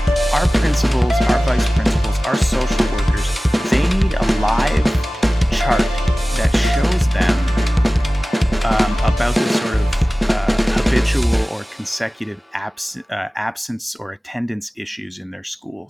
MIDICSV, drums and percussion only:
0, 0, Header, 1, 2, 480
1, 0, Start_track
1, 0, Key_signature, -1, "minor"
1, 0, Tempo, 375000
1, 1172, Time_signature, 4, 2, 24, 8
1, 17334, End_track
2, 0, Start_track
2, 0, Title_t, "Drums"
2, 94, Note_on_c, 9, 36, 91
2, 205, Note_on_c, 9, 46, 83
2, 222, Note_off_c, 9, 36, 0
2, 333, Note_off_c, 9, 46, 0
2, 461, Note_on_c, 9, 51, 70
2, 579, Note_on_c, 9, 36, 87
2, 589, Note_off_c, 9, 51, 0
2, 695, Note_on_c, 9, 51, 82
2, 697, Note_on_c, 9, 38, 116
2, 707, Note_off_c, 9, 36, 0
2, 817, Note_off_c, 9, 38, 0
2, 817, Note_on_c, 9, 38, 55
2, 823, Note_off_c, 9, 51, 0
2, 940, Note_on_c, 9, 51, 73
2, 945, Note_off_c, 9, 38, 0
2, 1068, Note_off_c, 9, 51, 0
2, 1069, Note_on_c, 9, 38, 51
2, 1168, Note_on_c, 9, 51, 84
2, 1197, Note_off_c, 9, 38, 0
2, 1296, Note_off_c, 9, 51, 0
2, 1304, Note_on_c, 9, 36, 100
2, 1405, Note_on_c, 9, 51, 73
2, 1432, Note_off_c, 9, 36, 0
2, 1533, Note_off_c, 9, 51, 0
2, 1541, Note_on_c, 9, 38, 51
2, 1651, Note_on_c, 9, 51, 87
2, 1654, Note_off_c, 9, 38, 0
2, 1654, Note_on_c, 9, 38, 127
2, 1779, Note_off_c, 9, 51, 0
2, 1782, Note_off_c, 9, 38, 0
2, 1890, Note_on_c, 9, 51, 68
2, 2018, Note_off_c, 9, 51, 0
2, 2027, Note_on_c, 9, 38, 54
2, 2127, Note_on_c, 9, 51, 81
2, 2155, Note_off_c, 9, 38, 0
2, 2255, Note_off_c, 9, 51, 0
2, 2259, Note_on_c, 9, 36, 102
2, 2373, Note_on_c, 9, 51, 70
2, 2382, Note_on_c, 9, 38, 127
2, 2387, Note_off_c, 9, 36, 0
2, 2501, Note_off_c, 9, 51, 0
2, 2501, Note_on_c, 9, 36, 101
2, 2510, Note_off_c, 9, 38, 0
2, 2611, Note_on_c, 9, 51, 91
2, 2629, Note_off_c, 9, 36, 0
2, 2739, Note_off_c, 9, 51, 0
2, 2750, Note_on_c, 9, 51, 44
2, 2865, Note_off_c, 9, 51, 0
2, 2865, Note_on_c, 9, 51, 65
2, 2986, Note_on_c, 9, 38, 54
2, 2993, Note_off_c, 9, 51, 0
2, 3092, Note_on_c, 9, 36, 121
2, 3098, Note_on_c, 9, 51, 97
2, 3114, Note_off_c, 9, 38, 0
2, 3220, Note_off_c, 9, 36, 0
2, 3226, Note_off_c, 9, 51, 0
2, 3228, Note_on_c, 9, 38, 54
2, 3341, Note_on_c, 9, 51, 66
2, 3356, Note_off_c, 9, 38, 0
2, 3461, Note_on_c, 9, 38, 36
2, 3469, Note_off_c, 9, 51, 0
2, 3565, Note_on_c, 9, 51, 83
2, 3582, Note_off_c, 9, 38, 0
2, 3582, Note_on_c, 9, 38, 115
2, 3693, Note_off_c, 9, 51, 0
2, 3710, Note_off_c, 9, 38, 0
2, 3819, Note_on_c, 9, 51, 75
2, 3944, Note_on_c, 9, 36, 104
2, 3947, Note_off_c, 9, 51, 0
2, 4056, Note_on_c, 9, 46, 80
2, 4072, Note_off_c, 9, 36, 0
2, 4184, Note_off_c, 9, 46, 0
2, 4298, Note_on_c, 9, 51, 70
2, 4418, Note_on_c, 9, 36, 98
2, 4426, Note_off_c, 9, 51, 0
2, 4527, Note_on_c, 9, 38, 107
2, 4532, Note_on_c, 9, 51, 94
2, 4546, Note_off_c, 9, 36, 0
2, 4655, Note_off_c, 9, 38, 0
2, 4660, Note_off_c, 9, 51, 0
2, 4662, Note_on_c, 9, 38, 56
2, 4762, Note_off_c, 9, 38, 0
2, 4762, Note_on_c, 9, 38, 109
2, 4769, Note_on_c, 9, 51, 74
2, 4890, Note_off_c, 9, 38, 0
2, 4897, Note_off_c, 9, 51, 0
2, 4902, Note_on_c, 9, 38, 54
2, 5004, Note_on_c, 9, 51, 90
2, 5030, Note_off_c, 9, 38, 0
2, 5132, Note_off_c, 9, 51, 0
2, 5139, Note_on_c, 9, 36, 97
2, 5260, Note_on_c, 9, 51, 65
2, 5267, Note_off_c, 9, 36, 0
2, 5388, Note_off_c, 9, 51, 0
2, 5396, Note_on_c, 9, 38, 49
2, 5488, Note_on_c, 9, 51, 87
2, 5492, Note_off_c, 9, 38, 0
2, 5492, Note_on_c, 9, 38, 111
2, 5616, Note_off_c, 9, 51, 0
2, 5620, Note_off_c, 9, 38, 0
2, 5736, Note_on_c, 9, 51, 71
2, 5864, Note_off_c, 9, 51, 0
2, 5864, Note_on_c, 9, 38, 49
2, 5977, Note_on_c, 9, 51, 97
2, 5992, Note_off_c, 9, 38, 0
2, 6104, Note_on_c, 9, 36, 102
2, 6105, Note_off_c, 9, 51, 0
2, 6214, Note_on_c, 9, 38, 121
2, 6216, Note_on_c, 9, 51, 65
2, 6232, Note_off_c, 9, 36, 0
2, 6332, Note_on_c, 9, 36, 102
2, 6342, Note_off_c, 9, 38, 0
2, 6344, Note_off_c, 9, 51, 0
2, 6446, Note_on_c, 9, 51, 89
2, 6460, Note_off_c, 9, 36, 0
2, 6574, Note_off_c, 9, 51, 0
2, 6584, Note_on_c, 9, 51, 42
2, 6689, Note_off_c, 9, 51, 0
2, 6689, Note_on_c, 9, 51, 82
2, 6697, Note_on_c, 9, 38, 112
2, 6817, Note_off_c, 9, 51, 0
2, 6825, Note_off_c, 9, 38, 0
2, 6928, Note_on_c, 9, 51, 89
2, 6932, Note_on_c, 9, 36, 117
2, 7056, Note_off_c, 9, 51, 0
2, 7060, Note_off_c, 9, 36, 0
2, 7064, Note_on_c, 9, 38, 51
2, 7172, Note_on_c, 9, 51, 72
2, 7192, Note_off_c, 9, 38, 0
2, 7300, Note_off_c, 9, 51, 0
2, 7304, Note_on_c, 9, 38, 38
2, 7413, Note_on_c, 9, 51, 89
2, 7414, Note_off_c, 9, 38, 0
2, 7414, Note_on_c, 9, 38, 119
2, 7541, Note_off_c, 9, 51, 0
2, 7542, Note_off_c, 9, 38, 0
2, 7653, Note_on_c, 9, 51, 66
2, 7780, Note_on_c, 9, 36, 99
2, 7781, Note_off_c, 9, 51, 0
2, 7898, Note_on_c, 9, 46, 77
2, 7908, Note_off_c, 9, 36, 0
2, 8026, Note_off_c, 9, 46, 0
2, 8136, Note_on_c, 9, 51, 65
2, 8254, Note_on_c, 9, 36, 92
2, 8264, Note_off_c, 9, 51, 0
2, 8372, Note_on_c, 9, 38, 122
2, 8374, Note_on_c, 9, 51, 89
2, 8382, Note_off_c, 9, 36, 0
2, 8500, Note_off_c, 9, 38, 0
2, 8502, Note_off_c, 9, 51, 0
2, 8503, Note_on_c, 9, 38, 56
2, 8621, Note_on_c, 9, 51, 66
2, 8631, Note_off_c, 9, 38, 0
2, 8745, Note_on_c, 9, 38, 53
2, 8749, Note_off_c, 9, 51, 0
2, 8851, Note_on_c, 9, 51, 88
2, 8873, Note_off_c, 9, 38, 0
2, 8975, Note_on_c, 9, 36, 92
2, 8979, Note_off_c, 9, 51, 0
2, 9101, Note_on_c, 9, 51, 66
2, 9103, Note_off_c, 9, 36, 0
2, 9220, Note_on_c, 9, 38, 50
2, 9229, Note_off_c, 9, 51, 0
2, 9329, Note_on_c, 9, 51, 94
2, 9330, Note_off_c, 9, 38, 0
2, 9330, Note_on_c, 9, 38, 110
2, 9457, Note_off_c, 9, 51, 0
2, 9458, Note_off_c, 9, 38, 0
2, 9572, Note_on_c, 9, 51, 63
2, 9691, Note_on_c, 9, 38, 47
2, 9700, Note_off_c, 9, 51, 0
2, 9810, Note_on_c, 9, 51, 87
2, 9819, Note_off_c, 9, 38, 0
2, 9938, Note_off_c, 9, 51, 0
2, 9949, Note_on_c, 9, 36, 103
2, 10046, Note_on_c, 9, 38, 110
2, 10055, Note_on_c, 9, 51, 69
2, 10077, Note_off_c, 9, 36, 0
2, 10174, Note_off_c, 9, 38, 0
2, 10183, Note_off_c, 9, 51, 0
2, 10186, Note_on_c, 9, 36, 107
2, 10300, Note_on_c, 9, 51, 100
2, 10314, Note_off_c, 9, 36, 0
2, 10426, Note_off_c, 9, 51, 0
2, 10426, Note_on_c, 9, 51, 48
2, 10540, Note_off_c, 9, 51, 0
2, 10540, Note_on_c, 9, 51, 70
2, 10665, Note_on_c, 9, 38, 57
2, 10668, Note_off_c, 9, 51, 0
2, 10768, Note_on_c, 9, 51, 85
2, 10773, Note_on_c, 9, 36, 110
2, 10793, Note_off_c, 9, 38, 0
2, 10896, Note_off_c, 9, 51, 0
2, 10901, Note_off_c, 9, 36, 0
2, 10905, Note_on_c, 9, 38, 56
2, 11024, Note_on_c, 9, 51, 76
2, 11033, Note_off_c, 9, 38, 0
2, 11145, Note_on_c, 9, 38, 40
2, 11152, Note_off_c, 9, 51, 0
2, 11254, Note_on_c, 9, 51, 91
2, 11260, Note_off_c, 9, 38, 0
2, 11260, Note_on_c, 9, 38, 110
2, 11382, Note_off_c, 9, 51, 0
2, 11388, Note_off_c, 9, 38, 0
2, 11498, Note_on_c, 9, 51, 65
2, 11622, Note_on_c, 9, 36, 101
2, 11626, Note_off_c, 9, 51, 0
2, 11738, Note_on_c, 9, 46, 74
2, 11750, Note_off_c, 9, 36, 0
2, 11866, Note_off_c, 9, 46, 0
2, 11979, Note_on_c, 9, 51, 74
2, 11984, Note_on_c, 9, 38, 95
2, 12034, Note_off_c, 9, 38, 0
2, 12034, Note_on_c, 9, 38, 87
2, 12038, Note_off_c, 9, 51, 0
2, 12038, Note_on_c, 9, 51, 67
2, 12104, Note_off_c, 9, 51, 0
2, 12104, Note_on_c, 9, 51, 70
2, 12106, Note_off_c, 9, 38, 0
2, 12106, Note_on_c, 9, 38, 86
2, 12157, Note_off_c, 9, 51, 0
2, 12157, Note_on_c, 9, 51, 71
2, 12162, Note_off_c, 9, 38, 0
2, 12162, Note_on_c, 9, 38, 93
2, 12215, Note_off_c, 9, 51, 0
2, 12215, Note_on_c, 9, 51, 83
2, 12219, Note_off_c, 9, 38, 0
2, 12219, Note_on_c, 9, 38, 116
2, 12343, Note_off_c, 9, 51, 0
2, 12345, Note_off_c, 9, 38, 0
2, 12345, Note_on_c, 9, 38, 55
2, 12473, Note_off_c, 9, 38, 0
2, 12706, Note_on_c, 9, 51, 92
2, 12820, Note_on_c, 9, 36, 96
2, 12834, Note_off_c, 9, 51, 0
2, 12933, Note_on_c, 9, 51, 75
2, 12948, Note_off_c, 9, 36, 0
2, 13061, Note_off_c, 9, 51, 0
2, 13070, Note_on_c, 9, 38, 50
2, 13177, Note_off_c, 9, 38, 0
2, 13177, Note_on_c, 9, 38, 110
2, 13182, Note_on_c, 9, 51, 97
2, 13305, Note_off_c, 9, 38, 0
2, 13310, Note_off_c, 9, 51, 0
2, 13419, Note_on_c, 9, 38, 110
2, 13435, Note_on_c, 9, 51, 88
2, 13547, Note_off_c, 9, 38, 0
2, 13547, Note_off_c, 9, 51, 0
2, 13547, Note_on_c, 9, 51, 82
2, 13551, Note_on_c, 9, 38, 108
2, 13659, Note_off_c, 9, 51, 0
2, 13659, Note_on_c, 9, 51, 86
2, 13663, Note_off_c, 9, 38, 0
2, 13663, Note_on_c, 9, 38, 105
2, 13774, Note_off_c, 9, 38, 0
2, 13774, Note_on_c, 9, 38, 95
2, 13787, Note_off_c, 9, 51, 0
2, 13796, Note_on_c, 9, 51, 81
2, 13900, Note_off_c, 9, 38, 0
2, 13900, Note_on_c, 9, 38, 107
2, 13901, Note_off_c, 9, 51, 0
2, 13901, Note_on_c, 9, 51, 81
2, 14026, Note_off_c, 9, 51, 0
2, 14026, Note_on_c, 9, 51, 76
2, 14028, Note_off_c, 9, 38, 0
2, 14028, Note_on_c, 9, 38, 113
2, 14141, Note_on_c, 9, 46, 77
2, 14154, Note_off_c, 9, 51, 0
2, 14156, Note_off_c, 9, 38, 0
2, 14269, Note_off_c, 9, 46, 0
2, 14366, Note_on_c, 9, 51, 68
2, 14494, Note_off_c, 9, 51, 0
2, 14497, Note_on_c, 9, 38, 53
2, 14625, Note_off_c, 9, 38, 0
2, 17334, End_track
0, 0, End_of_file